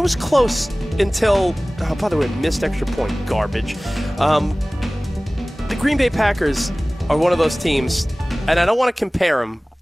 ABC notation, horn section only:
X:1
M:4/4
L:1/16
Q:1/4=138
K:Em
V:1 name="Horn section"
z3 [DGa] z6 z [DGa] z4 | z3 [B,Gd] z6 z [B,GB] z4 | z3 [B,G=f] z6 [B,Gd] [B,Gd] z4 | z3 [DGe] z6 z [DGd] z4 |
z3 [DGa] z6 z [DGa] z4 |]